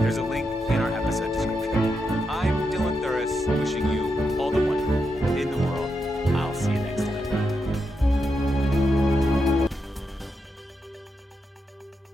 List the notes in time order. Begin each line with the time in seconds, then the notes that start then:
Already playing: E4 A4 C#5 A5
0.68 A1 A2 C#4 E4
1.03 A1 A2 C#4 D4
1.38 A1 A2 C#4 E4
1.73 A1 A2 C#4 E4
2.08 A1 A2 C#4 D4
2.43 D2 D4 F#4
2.77 D2 D4 E4
3.47 D2 D4 F#4
3.83 D2 D4 E4
4.17 D2 D4 F#4
4.52 D2 D4 F#4
4.88 D2 D4 E4
5.22 F1 F2 C4 F4 G#4 F5
5.57 F1 F2 C4 D#4
6.26 F1 F2 C4 F4
6.61 G#1 G#2 C4 E4 F#4 D#5
6.96 G#1 G#2 C4 F#4
7.31 G#1 G#2 C4 F#4
7.66 G#1 G#2 C4 E4
8.00 C#2 G#3 C#4 C#5 G#5, taiko
8.71 E4
9.40 E4